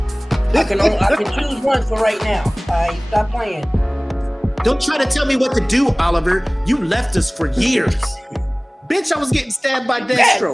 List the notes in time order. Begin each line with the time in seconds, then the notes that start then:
0.09 open hi-hat, shaker
0.21 closed hi-hat, shaker
0.32 kick, clap, closed hi-hat, shaker
0.44 closed hi-hat
0.56 open hi-hat, shaker
0.68 closed hi-hat, shaker
0.80 kick, closed hi-hat, shaker
0.92 closed hi-hat
1.03 open hi-hat, shaker
1.15 closed hi-hat, shaker
1.27 kick, clap, closed hi-hat, shaker
1.39 closed hi-hat
1.51 open hi-hat, shaker
1.62 closed hi-hat, shaker
1.74 kick, closed hi-hat, shaker
1.86 closed hi-hat
1.98 clap, open hi-hat, shaker
2.10 closed hi-hat, shaker
2.21 kick, snare, clap, closed hi-hat, shaker
2.33 snare, closed hi-hat
2.45 open hi-hat, shaker
2.57 snare, closed hi-hat, shaker
2.69 kick, crash
3.16 kick
3.63 kick
4.10 kick
4.58 kick
5.05 kick
5.52 kick
5.99 kick
6.47 kick
6.94 kick
7.41 kick
7.88 kick
8.36 kick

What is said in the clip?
I can only, I can choose one for right now. All right, stop playing. Don't try to tell me what to do, Oliver. You left us for years. Bitch, I was getting stabbed by God Destro.